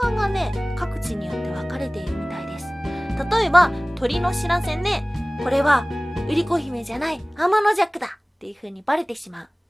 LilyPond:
<<
  \new Staff \with { instrumentName = "Flute" } { \time 4/4 \key gis \minor \tempo 4 = 118 gis''4 fis''8 e''8 dis''2 | e''4 g''2~ g''8 r8 | gis''4 fis''8 gis''2~ gis''8~ | gis''2. r4 | }
  \new Staff \with { instrumentName = "Nylon-string guitar" } { \time 4/4 \key gis \minor << { <b fis' ais'>4 <b fis' ais'>4 r8 <b fis' ais'>4. | <g cis' e'>4. <g cis' e'>4. <g cis' e'>8 r8 | <b fis' ais'>4 <b fis' ais'>4 r8 <b fis' ais'>4 <b fis' ais'>8 | <b fis' ais'>4. <b fis' ais'>4. <b fis' ais'>4 | } \\ { gis2 dis2 | dis2 ais,2 | gis2 dis2 | gis2 dis2 | } >> }
  \new Staff \with { instrumentName = "Upright bass" } { \clef bass \time 4/4 \key gis \minor gis,,2 dis,2 | dis,2 ais,,2 | gis,,2 dis,2 | gis,,2 dis,2 | }
  \new DrumStaff \with { instrumentName = "Drums" } \drummode { \time 4/4 <hh bd>8 hh8 <hh ss>8 hh8 <hh bd>8 <hh ss>8 hh8 hh8 | <hh bd ss>8 hh8 hh8 <hh bd ss>8 <hh bd>8 hh8 <hh ss>8 hh8 | <hh bd>8 hh8 <hh ss>8 hh8 <hh bd>8 <hh ss>8 hh8 hh8 | <hh bd ss>8 hh8 hh8 <hh bd ss>8 <hh bd>8 hh8 <hh ss>8 hh8 | }
>>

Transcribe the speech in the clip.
半がね各地によって分かれているみたいです。例えば鳥の知らせねこれは売り子姫じゃない天の弱だっていう風にバレてしまう。